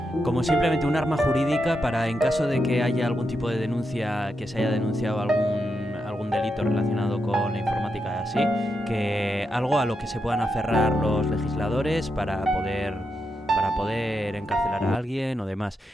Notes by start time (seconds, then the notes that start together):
Already playing: F2 D3 G3 C4 D5 G5 G#5 A5
0.13 E3 F3
0.49 A4 F5
1.19 D5
1.52 E5
2.21 A#4 D#5
2.54 C3 F#3 A#3 D#4
4.58 B2 A3 C#4 D#4
5.29 D#5
6.32 C#5 G5
6.61 A#2 G#3
6.65 C#4
7.34 G#5
7.67 G5
8.34 G#3 A#3 F5
8.38 C#5
9.72 G#5
10.32 F#5
10.41 G5
10.71 D2 D3 F#3 A5
10.76 C4 F#5
12.46 F#5
13.49 A5
14.51 F5 A#5
14.80 G2 F3
14.88 A3 A#3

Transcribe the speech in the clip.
como simplemente un arma jurídica para en caso de que haya algún tipo de denuncia, que se haya denunciado algún, algún delito relacionado con la informática y así, que algo a lo que se puedan aferrar los legisladores para poder para poder encarcelar a alguien o demás.